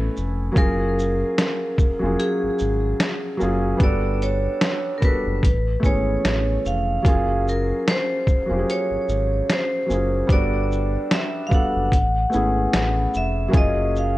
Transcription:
Already playing: felt piano A3 B3 C#4 E4 G#5, vibraphone A4
0.17 sub bass F1, shaker
0.52 felt piano F#3 A#3 C#4
0.56 sub bass F#1, felt piano F4 G#4, vibraphone A#4, kick, closed hi-hat
0.99 shaker
1.38 snare, closed hi-hat
1.78 kick, shaker
1.99 sub bass F1, felt piano F#3 A#3 C#4
2.04 felt piano F4 G#4
2.19 vibraphone G#4, closed hi-hat
2.43 sub bass G#1
2.59 sub bass G#1, shaker
3.00 snare, closed hi-hat
3.37 felt piano F#3 A#3 C#4, shaker
3.41 sub bass F#1, felt piano F4 G#4
3.77 sub bass G1, felt piano G3 B3 D4, kick, closed hi-hat
3.81 felt piano F#4 A4, vibraphone D5
4.22 vibraphone C#5, closed hi-hat, shaker
4.61 snare, closed hi-hat
4.98 felt piano G3 B3, vibraphone A#4
5.02 felt piano D4 F#4 A4, vibraphone B4, kick, closed hi-hat, shaker
5.26 sub bass F#1
5.43 sub bass A1, kick, closed hi-hat
5.80 sub bass G#1, felt piano A3 B3 C#4, kick
5.84 felt piano E3 G#4, vibraphone C#5, shaker
6.25 sub bass A1, snare, closed hi-hat
6.65 sub bass F1, vibraphone F5, shaker
7.02 sub bass F#1, felt piano F#3 A#3 C#4, kick, closed hi-hat
7.07 felt piano F4 G#4
7.48 vibraphone A#4, shaker
7.88 vibraphone C5, snare, closed hi-hat
8.27 kick, shaker
8.46 felt piano F#3 A#3 C#4
8.50 sub bass F1, felt piano F4 G4
8.59 felt piano G#4
8.70 vibraphone C#5, closed hi-hat
8.91 sub bass G#1
9.09 sub bass G#1, shaker
9.50 vibraphone C5, snare, closed hi-hat
9.86 sub bass F#1, felt piano F#3 A#3 C#4, shaker
9.91 felt piano F4 G#4
10.27 sub bass G1, felt piano G3 B3 D4, kick, closed hi-hat
10.32 felt piano F#4 A4, vibraphone D5
10.72 shaker
11.11 vibraphone E5, snare, closed hi-hat
11.47 felt piano G3 B3, vibraphone F5
11.51 felt piano D4 F#4 A4, vibraphone F#5, kick, shaker
11.76 sub bass F#1
11.92 sub bass A1, kick, closed hi-hat
12.30 felt piano A3 B3 C#4, shaker
12.34 sub bass G#1, felt piano E4 G#4
12.73 sub bass A1, snare, closed hi-hat
13.14 sub bass F1, vibraphone E5, shaker
13.48 felt piano F#3 A#3 C#4
13.53 sub bass F#1, felt piano F4 G#4, kick, closed hi-hat
13.57 vibraphone D#5
13.96 vibraphone F5, shaker

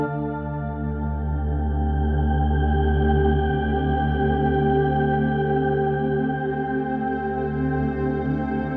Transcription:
Already playing: ambient pad D3 D4 A4 F5, synth texture A4 A5
0.09 double bass section D2, ambient pad A3, synth texture G4 G5
0.43 ambient pad C4
1.77 ambient pad G4
7.06 double bass section D2, ambient pad D3

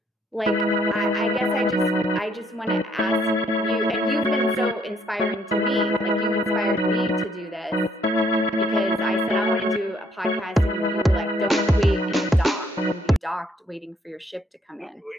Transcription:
0.46 tonewheel organ G#3 E4 B4
0.95 tonewheel organ G#3 E4 B4
1.41 tonewheel organ G#3 E4 B4
1.72 tonewheel organ F#3 D#4 B4
2.04 tonewheel organ F#3 D#4 B4
2.67 tonewheel organ F#3 D#4 B4
2.99 tonewheel organ A3 E4 C#5
3.48 tonewheel organ A3 E4 C#5
3.93 tonewheel organ A3 E4 C#5
4.25 tonewheel organ A3 F#4 C#5
4.56 tonewheel organ A3 F#4 C#5
5.19 tonewheel organ A3 F#4 C#5
5.51 tonewheel organ G#3 E4 B4
6.00 tonewheel organ G#3 E4 B4
6.46 tonewheel organ G#3 E4 B4
6.77 tonewheel organ F#3 D#4 B4
7.09 tonewheel organ F#3 D#4 B4
7.72 tonewheel organ F#3 D#4 B4
8.03 tonewheel organ A3 E4 C#5
8.53 tonewheel organ A3 E4 C#5
8.98 tonewheel organ A3 E4 C#5
9.30 tonewheel organ A3 F#4 C#5
9.61 tonewheel organ A3 F#4 C#5
10.25 tonewheel organ A3 F#4 C#5
10.56 tonewheel organ G#3 E4 B4, kick
11.05 tonewheel organ G#3 E4 B4, kick
11.50 tonewheel organ G#3 E4 B4, cross-stick, snare
11.69 kick
11.82 tonewheel organ F#3 D#4 B4, kick
12.14 tonewheel organ F#3 D#4 B4, snare
12.32 kick
12.45 cross-stick, snare
12.77 tonewheel organ F#3 D#4 B4
13.09 tonewheel organ E3 C#4 A4, kick

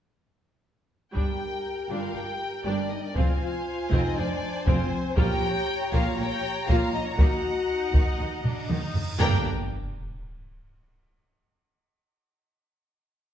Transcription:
1.14 double bass section G1, cello section G2, viola section G3 D4, french horn section G4, violin section A#4 G5, taiko
1.90 double bass section G1, cello section G2, viola section G3 D4, french horn section F4, violin section F5
2.15 double bass section G1, cello section G2, viola section G3 D4, french horn section G4, violin section G5
2.65 double bass section G1, cello section G2, viola section G3 D4, french horn section D4, violin section D5
2.90 french horn section D#4, violin section D#5
3.04 french horn section D4, violin section D5
3.16 double bass section F1, cello section F2, viola section C4 F4, french horn section F4, violin section C5 F5 G#5, taiko
3.41 french horn section F4, violin section F5
3.91 double bass section F1, cello section F2, viola section C4 F4, french horn section D#4, violin section D#5, taiko
4.16 double bass section F1, cello section F2, viola section C4 F4, french horn section D4, violin section D5
4.66 double bass section F1, cello section F2, french horn section C4, viola section C4 F4, violin section C5, taiko
5.17 double bass section A#1, cello section A#2, viola section A#3 F4, french horn section G4, violin section C#5 G5 A#5, taiko
5.92 double bass section A#1, cello section A#2, viola section A#3 F4, french horn section F4, violin section F5, taiko
6.18 double bass section A#1, cello section A#2, viola section A#3 F4, french horn section G4, violin section G5
6.68 double bass section A#1, cello section A#2, viola section A#3 F4, french horn section F4, violin section F5, taiko
6.93 french horn section D#4, violin section D#5
7.05 french horn section C#4, violin section C#5
7.17 double bass section D#2, cello section D#3, viola section A#3 D#4, french horn section F#4, violin section D#5 F#5, taiko, cymbal swell
7.69 viola section D#4
7.93 double bass section D#2, cello section D#3, taiko
8.18 double bass section D#2, cello section D#3
8.44 viola section D4, taiko low-mid
8.69 double bass section D#2, cello section D#3, viola section D#4, taiko mid
8.95 taiko low
9.19 double bass section G1, cello section G2, viola section A#3 D4, french horn section G4, violin section A#4 G5 A#5, taiko low, sub drop

